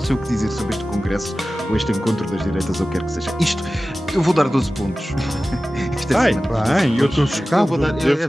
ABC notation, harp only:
X:1
M:4/4
L:1/16
Q:"Swing 16ths" 1/4=89
K:Dblyd
V:1 name="Harp"
F, z C F, z F, C z F C C A,4 C | F z2 F G,3 C2 G, C, z F, E, z C | F, z C F, z F, C z A, C C A,4 C |]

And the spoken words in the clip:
sei o que dizer sobre este congresso ou este encontro das direitas ou quer que seja. Isto, eu vou dar 12 pontos. Esta Ai, semana bem, 12 eu estou chocado. Eu vou dar, é, é